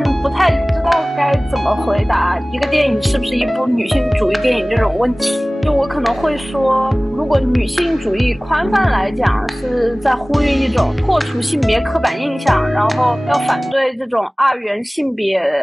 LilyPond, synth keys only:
\new Staff \with { instrumentName = "Synth keys" } { \time 4/4 \key cis \minor \tempo 4 = 70 <b cis' e' gis'>4. r8 <b dis' e' gis'>4. <a cis' e' g' gis'>8~ | <a cis' e' g' gis'>4 r4 <a cis' e' gis'>4. r8 | <a cis' e' gis'>4. r8 <gis a cis' e' gis'>4. r8 | <b dis' e' gis'>4. r4 <b dis' e' fis'>4~ <b dis' e' fis'>16 r16 | }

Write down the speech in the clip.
不太知道该怎么回答一个电影是不是一部女性主义电影这种问题。就我可能会说，如果女性主义宽泛来讲是在呼吁一种破除性别刻板印象，然后要反对这种二元性别